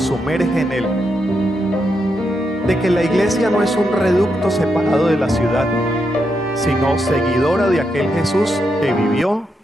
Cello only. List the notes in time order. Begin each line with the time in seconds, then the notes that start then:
Already playing: C4
0.84 G3
2.17 A#3
2.62 B3
4.41 D#4
5.28 F4
6.16 G4
7.07 F4
8.00 D4
8.88 C4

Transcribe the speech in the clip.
sumerge en él. De que la iglesia no es un reducto separado de la ciudad, sino seguidora de aquel Jesús que vivió,